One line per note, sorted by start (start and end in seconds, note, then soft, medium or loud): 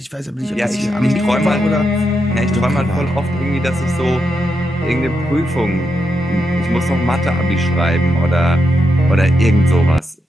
0.39 9.98 F2 medium
0.39 9.98 C3 medium
0.39 2.32 G#3 medium
2.30 2.95 F#3 medium
2.93 4.83 F3 medium
4.82 5.42 D#3 medium
5.43 8.80 F3 medium
8.78 8.90 F#3 medium
8.88 9.00 F3 medium
8.98 9.10 D#3 medium
9.08 9.17 F3 medium
9.19 9.98 F3 medium